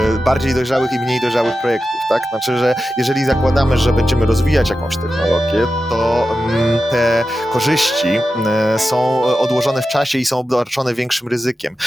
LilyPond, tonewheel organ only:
\new Staff \with { instrumentName = "Tonewheel organ" } { \time 12/8 \key e \minor \tempo 4. = 44 <b e' g' b'>4 r2. r8 <c' ees' g' a'>4. | <c' f' gis' c''>8 <b e' g' b'>1~ <b e' g' b'>4. | }